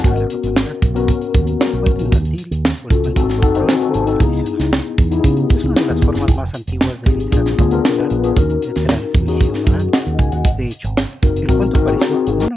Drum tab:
HH |xxxx--xxxxxx-xxx|xxxx-xxxxxxx-xxx|xxxx--xxxxxx-xxx|x-xx--xxxxxx--xx|
SD |----o-------o---|----o----o--o---|---oo-------o--o|----o----o--o---|
BD |o-----o-o-o---o-|o-----o-o-o-----|o-----o-o-o---o-|o-----o-o-o-----|

HH |xxxx--xxx-xx-xxx|x-xx-xxxxxxx--xx|
SD |---oo----o--o---|----o-------o--o|
BD |o-----o-o-o---o-|o-----o-o-o-----|